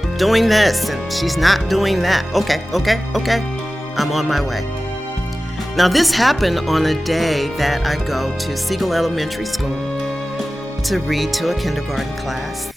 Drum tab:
CC |----------------|----------------|x---------------|----------------|
RD |x-x-x-x-x-x-x-x-|x-x-x-x-x-x-----|--x-x-x-x-x-x-x-|x-x-x-x-x-x-x-x-|
SD |----o-------o---|----o-------o-oo|----o-------o---|----o-------o---|
BD |o------oo-----o-|------o---o-----|o------oo-------|o-----o---o-----|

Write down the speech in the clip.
doing this and she's not doing that. Okay, okay, okay. I'm on my way. Now, this happened on a day that I go to Siegel Elementary School to read to a kindergarten class.